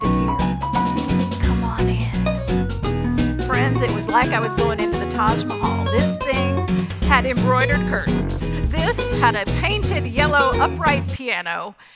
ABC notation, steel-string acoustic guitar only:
X:1
M:4/4
L:1/16
Q:"Swing" 1/4=172
K:B
V:1 name="Steel-string acoustic guitar"
[B,,C,F,B,DB]2 z2 [B,,C,F,B,DB] z3 [B,,C,F,B,DB]2 z2 [B,,C,F,B,DB] z3 | [B,,F,B,CF]2 z2 [B,,F,B,CF] z3 [B,,F,B,CF]2 z2 [B,,F,B,CF] z3 | [E,B,DG]2 z2 [E,B,DG] z3 [E,B,DG]2 z2 [E,B,DG] z3 | [C,E,B,CG]2 z2 [C,E,B,CG] z3 [C,E,B,CG]2 z2 [C,E,B,CG] z3 |
[C,F,A,CF]2 z2 [C,F,A,CF] z3 [C,F,A,CF]2 z2 [C,F,A,CF] z3 | [D,F,B,DG]2 z2 [D,F,B,DG] z3 [D,F,B,DG]2 z2 [D,F,B,DG] z3 | [E,B,DG]2 z2 [E,B,DG] z3 [E,B,DG]2 z2 [E,B,DG] z3 | [C,E,A,CF]2 z2 [C,E,A,CF] z3 [C,E,A,CF]2 z2 [C,E,A,CF] z3 |]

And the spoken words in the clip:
to hear Come on in. Friends, it was like I was going into the Taj Mahal. This thing had embroidered curtains. This had a painted yellow upright piano